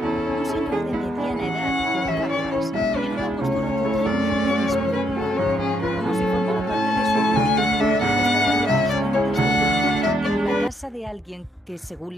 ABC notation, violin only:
X:1
M:6/8
L:1/8
Q:3/8=90
K:A
V:1 name="Violin"
A3 z3 | f3 e d c | e B d c3 | d3 c B A |
c G B A3 | a3 g f e | f3 e d c | f3 e d B |]